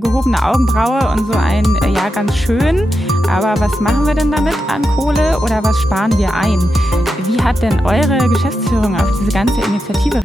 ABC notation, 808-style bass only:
X:1
M:4/4
L:1/16
Q:1/4=94
K:Cdor
V:1 name="808-style bass" clef=bass
C,,3 C,,2 z D,, z D,,3 B,,, z2 E,,2 | F,,3 F,,2 z F,, z G,,,3 F,,, z2 B,,,2 | C,,3 C,,2 z D,, z D,,3 B,,, z2 E,,2 | F,,3 F,,2 z F,, z G,,,3 F,,, z2 B,,,2 |]